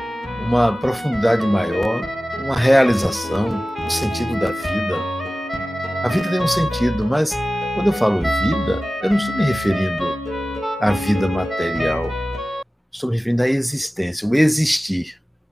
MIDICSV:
0, 0, Header, 1, 4, 480
1, 0, Start_track
1, 0, Key_signature, 4, "major"
1, 0, Tempo, 590551
1, 925, Time_signature, 6, 3, 24, 8
1, 10264, End_track
2, 0, Start_track
2, 0, Title_t, "Soprano saxophone"
2, 0, Program_c, 0, 64
2, 0, Note_on_c, 0, 70, 70
2, 186, Note_off_c, 0, 70, 0
2, 214, Note_on_c, 0, 71, 67
2, 660, Note_off_c, 0, 71, 0
2, 677, Note_on_c, 0, 78, 66
2, 913, Note_on_c, 0, 76, 79
2, 926, Note_off_c, 0, 78, 0
2, 1141, Note_on_c, 0, 73, 79
2, 1153, Note_off_c, 0, 76, 0
2, 1385, Note_off_c, 0, 73, 0
2, 1390, Note_on_c, 0, 75, 74
2, 1621, Note_off_c, 0, 75, 0
2, 1642, Note_on_c, 0, 76, 79
2, 1672, Note_off_c, 0, 76, 0
2, 1677, Note_on_c, 0, 76, 73
2, 1747, Note_off_c, 0, 76, 0
2, 1753, Note_on_c, 0, 76, 71
2, 1799, Note_off_c, 0, 76, 0
2, 1804, Note_on_c, 0, 76, 62
2, 1858, Note_off_c, 0, 76, 0
2, 1863, Note_on_c, 0, 76, 82
2, 1924, Note_off_c, 0, 76, 0
2, 1929, Note_on_c, 0, 76, 70
2, 1970, Note_off_c, 0, 76, 0
2, 1974, Note_on_c, 0, 76, 69
2, 2046, Note_off_c, 0, 76, 0
2, 2100, Note_on_c, 0, 75, 81
2, 2326, Note_on_c, 0, 73, 101
2, 2339, Note_off_c, 0, 75, 0
2, 2550, Note_off_c, 0, 73, 0
2, 2555, Note_on_c, 0, 71, 69
2, 2813, Note_on_c, 0, 69, 68
2, 2825, Note_off_c, 0, 71, 0
2, 3046, Note_off_c, 0, 69, 0
2, 3051, Note_on_c, 0, 68, 88
2, 3501, Note_off_c, 0, 68, 0
2, 3521, Note_on_c, 0, 76, 72
2, 3753, Note_off_c, 0, 76, 0
2, 3763, Note_on_c, 0, 75, 94
2, 3994, Note_off_c, 0, 75, 0
2, 3998, Note_on_c, 0, 73, 77
2, 4228, Note_on_c, 0, 75, 74
2, 4240, Note_off_c, 0, 73, 0
2, 4457, Note_off_c, 0, 75, 0
2, 4462, Note_on_c, 0, 76, 88
2, 4535, Note_off_c, 0, 76, 0
2, 4540, Note_on_c, 0, 76, 77
2, 4595, Note_off_c, 0, 76, 0
2, 4600, Note_on_c, 0, 76, 75
2, 4652, Note_off_c, 0, 76, 0
2, 4657, Note_on_c, 0, 76, 71
2, 4702, Note_off_c, 0, 76, 0
2, 4706, Note_on_c, 0, 76, 84
2, 4770, Note_off_c, 0, 76, 0
2, 4775, Note_on_c, 0, 76, 68
2, 4825, Note_off_c, 0, 76, 0
2, 4830, Note_on_c, 0, 76, 77
2, 4955, Note_on_c, 0, 75, 80
2, 4967, Note_off_c, 0, 76, 0
2, 5198, Note_off_c, 0, 75, 0
2, 5203, Note_on_c, 0, 73, 95
2, 5431, Note_off_c, 0, 73, 0
2, 5446, Note_on_c, 0, 71, 68
2, 5673, Note_off_c, 0, 71, 0
2, 5944, Note_on_c, 0, 68, 93
2, 6398, Note_off_c, 0, 68, 0
2, 6424, Note_on_c, 0, 78, 69
2, 6653, Note_off_c, 0, 78, 0
2, 6696, Note_on_c, 0, 76, 107
2, 6929, Note_on_c, 0, 73, 86
2, 6941, Note_off_c, 0, 76, 0
2, 7160, Note_off_c, 0, 73, 0
2, 7165, Note_on_c, 0, 75, 80
2, 7325, Note_off_c, 0, 75, 0
2, 7330, Note_on_c, 0, 78, 71
2, 7409, Note_on_c, 0, 76, 95
2, 7421, Note_off_c, 0, 78, 0
2, 7887, Note_off_c, 0, 76, 0
2, 7894, Note_on_c, 0, 75, 81
2, 8111, Note_off_c, 0, 75, 0
2, 8128, Note_on_c, 0, 73, 86
2, 8234, Note_off_c, 0, 73, 0
2, 8371, Note_on_c, 0, 71, 73
2, 8587, Note_off_c, 0, 71, 0
2, 8632, Note_on_c, 0, 69, 84
2, 8732, Note_off_c, 0, 69, 0
2, 8859, Note_on_c, 0, 68, 81
2, 8904, Note_off_c, 0, 68, 0
2, 8940, Note_on_c, 0, 68, 65
2, 8975, Note_off_c, 0, 68, 0
2, 8983, Note_on_c, 0, 68, 80
2, 9027, Note_off_c, 0, 68, 0
2, 9050, Note_on_c, 0, 68, 62
2, 9090, Note_off_c, 0, 68, 0
2, 9111, Note_on_c, 0, 68, 74
2, 9150, Note_off_c, 0, 68, 0
2, 9173, Note_on_c, 0, 68, 69
2, 9212, Note_off_c, 0, 68, 0
2, 9246, Note_on_c, 0, 68, 72
2, 9279, Note_off_c, 0, 68, 0
2, 9351, Note_on_c, 0, 76, 83
2, 9557, Note_off_c, 0, 76, 0
2, 9588, Note_on_c, 0, 75, 95
2, 9689, Note_off_c, 0, 75, 0
2, 9828, Note_on_c, 0, 71, 79
2, 10036, Note_off_c, 0, 71, 0
2, 10058, Note_on_c, 0, 73, 80
2, 10264, Note_off_c, 0, 73, 0
2, 10264, End_track
3, 0, Start_track
3, 0, Title_t, "Nylon-string guitar"
3, 0, Program_c, 1, 24
3, 0, Note_on_c, 1, 58, 44
3, 0, Note_on_c, 1, 59, 40
3, 0, Note_on_c, 1, 63, 47
3, 188, Note_on_c, 1, 54, 56
3, 334, Note_off_c, 1, 58, 0
3, 337, Note_off_c, 1, 59, 0
3, 339, Note_off_c, 1, 63, 0
3, 418, Note_on_c, 1, 58, 47
3, 424, Note_on_c, 1, 59, 43
3, 428, Note_on_c, 1, 63, 48
3, 663, Note_off_c, 1, 58, 0
3, 664, Note_off_c, 1, 54, 0
3, 668, Note_off_c, 1, 59, 0
3, 672, Note_off_c, 1, 63, 0
3, 673, Note_on_c, 1, 58, 42
3, 678, Note_on_c, 1, 59, 36
3, 682, Note_on_c, 1, 63, 43
3, 871, Note_off_c, 1, 58, 0
3, 874, Note_off_c, 1, 59, 0
3, 877, Note_off_c, 1, 63, 0
3, 916, Note_on_c, 1, 52, 56
3, 1156, Note_on_c, 1, 66, 43
3, 1159, Note_on_c, 1, 64, 47
3, 1163, Note_on_c, 1, 68, 55
3, 1389, Note_off_c, 1, 64, 0
3, 1390, Note_off_c, 1, 52, 0
3, 1394, Note_off_c, 1, 66, 0
3, 1396, Note_off_c, 1, 68, 0
3, 1399, Note_on_c, 1, 64, 48
3, 1403, Note_on_c, 1, 66, 46
3, 1407, Note_on_c, 1, 68, 48
3, 1645, Note_on_c, 1, 47, 51
3, 1785, Note_off_c, 1, 64, 0
3, 1788, Note_off_c, 1, 66, 0
3, 1789, Note_off_c, 1, 68, 0
3, 1887, Note_on_c, 1, 66, 44
3, 1894, Note_on_c, 1, 68, 52
3, 1895, Note_on_c, 1, 64, 47
3, 2109, Note_off_c, 1, 47, 0
3, 2132, Note_off_c, 1, 66, 0
3, 2135, Note_off_c, 1, 68, 0
3, 2136, Note_off_c, 1, 64, 0
3, 2142, Note_on_c, 1, 66, 41
3, 2144, Note_on_c, 1, 68, 54
3, 2147, Note_on_c, 1, 64, 52
3, 2325, Note_off_c, 1, 66, 0
3, 2328, Note_off_c, 1, 64, 0
3, 2328, Note_off_c, 1, 68, 0
3, 2379, Note_on_c, 1, 52, 57
3, 2626, Note_on_c, 1, 61, 47
3, 2628, Note_on_c, 1, 64, 45
3, 2632, Note_on_c, 1, 68, 53
3, 2831, Note_off_c, 1, 52, 0
3, 2849, Note_off_c, 1, 64, 0
3, 2853, Note_off_c, 1, 61, 0
3, 2854, Note_off_c, 1, 68, 0
3, 2859, Note_on_c, 1, 64, 46
3, 2862, Note_on_c, 1, 61, 47
3, 2866, Note_on_c, 1, 68, 50
3, 3098, Note_on_c, 1, 52, 63
3, 3228, Note_off_c, 1, 64, 0
3, 3230, Note_off_c, 1, 61, 0
3, 3230, Note_off_c, 1, 68, 0
3, 3329, Note_on_c, 1, 61, 49
3, 3336, Note_on_c, 1, 64, 47
3, 3343, Note_on_c, 1, 68, 52
3, 3544, Note_off_c, 1, 52, 0
3, 3566, Note_off_c, 1, 61, 0
3, 3572, Note_off_c, 1, 64, 0
3, 3574, Note_off_c, 1, 68, 0
3, 3576, Note_on_c, 1, 61, 43
3, 3584, Note_on_c, 1, 68, 49
3, 3585, Note_on_c, 1, 64, 49
3, 3753, Note_off_c, 1, 61, 0
3, 3757, Note_off_c, 1, 64, 0
3, 3758, Note_off_c, 1, 68, 0
3, 3793, Note_on_c, 1, 54, 53
3, 4022, Note_on_c, 1, 61, 54
3, 4028, Note_on_c, 1, 66, 46
3, 4028, Note_on_c, 1, 70, 60
3, 4251, Note_off_c, 1, 54, 0
3, 4259, Note_off_c, 1, 66, 0
3, 4264, Note_off_c, 1, 61, 0
3, 4264, Note_off_c, 1, 70, 0
3, 4269, Note_on_c, 1, 66, 50
3, 4274, Note_on_c, 1, 61, 53
3, 4275, Note_on_c, 1, 70, 55
3, 4498, Note_on_c, 1, 49, 69
3, 4647, Note_off_c, 1, 66, 0
3, 4651, Note_off_c, 1, 61, 0
3, 4651, Note_off_c, 1, 70, 0
3, 4742, Note_on_c, 1, 61, 56
3, 4746, Note_on_c, 1, 70, 64
3, 4750, Note_on_c, 1, 66, 45
3, 4961, Note_off_c, 1, 49, 0
3, 4967, Note_off_c, 1, 66, 0
3, 4972, Note_off_c, 1, 61, 0
3, 4976, Note_off_c, 1, 70, 0
3, 4977, Note_on_c, 1, 66, 46
3, 4982, Note_on_c, 1, 61, 45
3, 4986, Note_on_c, 1, 70, 56
3, 5166, Note_off_c, 1, 66, 0
3, 5169, Note_off_c, 1, 61, 0
3, 5172, Note_off_c, 1, 70, 0
3, 5211, Note_on_c, 1, 59, 57
3, 5451, Note_off_c, 1, 59, 0
3, 5454, Note_on_c, 1, 71, 46
3, 5454, Note_on_c, 1, 73, 42
3, 5457, Note_on_c, 1, 75, 49
3, 5689, Note_off_c, 1, 75, 0
3, 5690, Note_off_c, 1, 71, 0
3, 5694, Note_off_c, 1, 73, 0
3, 5699, Note_on_c, 1, 71, 46
3, 5702, Note_on_c, 1, 75, 56
3, 5703, Note_on_c, 1, 73, 42
3, 5941, Note_on_c, 1, 54, 57
3, 6088, Note_off_c, 1, 75, 0
3, 6089, Note_off_c, 1, 71, 0
3, 6091, Note_off_c, 1, 73, 0
3, 6186, Note_on_c, 1, 71, 47
3, 6189, Note_on_c, 1, 73, 44
3, 6195, Note_on_c, 1, 75, 55
3, 6415, Note_off_c, 1, 54, 0
3, 6420, Note_off_c, 1, 71, 0
3, 6420, Note_off_c, 1, 73, 0
3, 6429, Note_on_c, 1, 71, 43
3, 6430, Note_on_c, 1, 73, 39
3, 6433, Note_off_c, 1, 75, 0
3, 6442, Note_on_c, 1, 75, 48
3, 6624, Note_off_c, 1, 71, 0
3, 6624, Note_off_c, 1, 73, 0
3, 6632, Note_off_c, 1, 75, 0
3, 6674, Note_on_c, 1, 61, 55
3, 6918, Note_on_c, 1, 68, 43
3, 6919, Note_on_c, 1, 73, 37
3, 6923, Note_on_c, 1, 76, 53
3, 7146, Note_off_c, 1, 61, 0
3, 7156, Note_off_c, 1, 73, 0
3, 7157, Note_off_c, 1, 68, 0
3, 7160, Note_off_c, 1, 76, 0
3, 7166, Note_on_c, 1, 68, 42
3, 7167, Note_on_c, 1, 73, 41
3, 7170, Note_on_c, 1, 76, 46
3, 7403, Note_on_c, 1, 56, 62
3, 7550, Note_off_c, 1, 73, 0
3, 7551, Note_off_c, 1, 68, 0
3, 7553, Note_off_c, 1, 76, 0
3, 7624, Note_on_c, 1, 68, 42
3, 7625, Note_on_c, 1, 73, 48
3, 7637, Note_on_c, 1, 76, 52
3, 7857, Note_off_c, 1, 68, 0
3, 7863, Note_off_c, 1, 73, 0
3, 7866, Note_off_c, 1, 76, 0
3, 7867, Note_on_c, 1, 68, 42
3, 7869, Note_off_c, 1, 56, 0
3, 7872, Note_on_c, 1, 73, 42
3, 7877, Note_on_c, 1, 76, 53
3, 8064, Note_off_c, 1, 68, 0
3, 8067, Note_off_c, 1, 73, 0
3, 8069, Note_off_c, 1, 76, 0
3, 8111, Note_on_c, 1, 61, 55
3, 8335, Note_on_c, 1, 69, 51
3, 8342, Note_on_c, 1, 71, 42
3, 8347, Note_on_c, 1, 73, 54
3, 8562, Note_off_c, 1, 69, 0
3, 8572, Note_off_c, 1, 73, 0
3, 8572, Note_on_c, 1, 69, 50
3, 8573, Note_off_c, 1, 71, 0
3, 8578, Note_off_c, 1, 61, 0
3, 8582, Note_on_c, 1, 71, 46
3, 8584, Note_on_c, 1, 73, 57
3, 8813, Note_on_c, 1, 61, 65
3, 8964, Note_off_c, 1, 69, 0
3, 8970, Note_off_c, 1, 73, 0
3, 8971, Note_off_c, 1, 71, 0
3, 9057, Note_on_c, 1, 69, 46
3, 9061, Note_on_c, 1, 73, 57
3, 9066, Note_on_c, 1, 71, 46
3, 9281, Note_off_c, 1, 71, 0
3, 9283, Note_off_c, 1, 69, 0
3, 9288, Note_off_c, 1, 61, 0
3, 9290, Note_off_c, 1, 73, 0
3, 9292, Note_on_c, 1, 69, 50
3, 9293, Note_on_c, 1, 71, 39
3, 9300, Note_on_c, 1, 73, 54
3, 9492, Note_off_c, 1, 71, 0
3, 9493, Note_off_c, 1, 69, 0
3, 9497, Note_off_c, 1, 73, 0
3, 9555, Note_on_c, 1, 59, 63
3, 9782, Note_on_c, 1, 66, 48
3, 9785, Note_on_c, 1, 71, 50
3, 9787, Note_on_c, 1, 75, 61
3, 10012, Note_off_c, 1, 66, 0
3, 10016, Note_off_c, 1, 71, 0
3, 10021, Note_off_c, 1, 59, 0
3, 10022, Note_on_c, 1, 66, 53
3, 10024, Note_off_c, 1, 75, 0
3, 10026, Note_on_c, 1, 71, 40
3, 10034, Note_on_c, 1, 75, 56
3, 10264, Note_off_c, 1, 66, 0
3, 10264, Note_off_c, 1, 71, 0
3, 10264, Note_off_c, 1, 75, 0
3, 10264, End_track
4, 0, Start_track
4, 0, Title_t, "Upright bass"
4, 0, Program_c, 2, 32
4, 196, Note_on_c, 2, 35, 73
4, 512, Note_off_c, 2, 35, 0
4, 673, Note_on_c, 2, 39, 75
4, 834, Note_off_c, 2, 39, 0
4, 926, Note_on_c, 2, 40, 86
4, 1396, Note_off_c, 2, 40, 0
4, 1649, Note_on_c, 2, 40, 90
4, 2114, Note_off_c, 2, 40, 0
4, 2351, Note_on_c, 2, 40, 84
4, 2816, Note_off_c, 2, 40, 0
4, 3075, Note_on_c, 2, 40, 94
4, 3535, Note_off_c, 2, 40, 0
4, 3776, Note_on_c, 2, 42, 97
4, 4243, Note_off_c, 2, 42, 0
4, 4498, Note_on_c, 2, 42, 92
4, 4963, Note_off_c, 2, 42, 0
4, 5202, Note_on_c, 2, 35, 102
4, 5676, Note_off_c, 2, 35, 0
4, 5944, Note_on_c, 2, 35, 90
4, 6420, Note_off_c, 2, 35, 0
4, 6669, Note_on_c, 2, 37, 89
4, 7144, Note_off_c, 2, 37, 0
4, 7395, Note_on_c, 2, 37, 82
4, 7865, Note_off_c, 2, 37, 0
4, 8112, Note_on_c, 2, 37, 89
4, 8579, Note_off_c, 2, 37, 0
4, 8835, Note_on_c, 2, 37, 81
4, 9302, Note_off_c, 2, 37, 0
4, 9551, Note_on_c, 2, 35, 88
4, 10020, Note_off_c, 2, 35, 0
4, 10264, End_track
0, 0, End_of_file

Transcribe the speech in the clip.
uma profundidade maior, uma realização, o um sentido da vida. A vida tem um sentido, mas quando eu falo vida, eu não estou me referindo à vida material. Estou me referindo à existência, o existir,